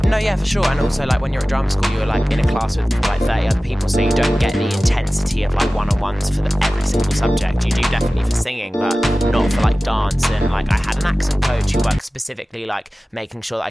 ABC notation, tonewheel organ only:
X:1
M:4/4
L:1/16
Q:"Swing 16ths" 1/4=100
K:Gm
V:1 name="Tonewheel organ"
[B,DFA] z4 [B,DFA] z8 [B,DFA] z | [B,DFA] z4 [B,DFc] z4 [B,DFA]3 [B,DFB] [B,DFA] z | [B,DFA] z4 [B,DFA] z8 [B,DFA] z | [B,DFA] z4 [B,DFc] z4 [B,DFA]3 [B,DFB] [B,DFA] z |
[B,DFA] z4 [B,DFA] z8 [B,DFA] z |]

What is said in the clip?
No, yeah, for sure. And also, like when you're at drama school, you're like in a class with like 30 other people, so you don't get the intensity of like one on ones for the, every single subject. You do definitely for singing, but not for like dance. And like I had an accent coach who worked specifically like making sure that I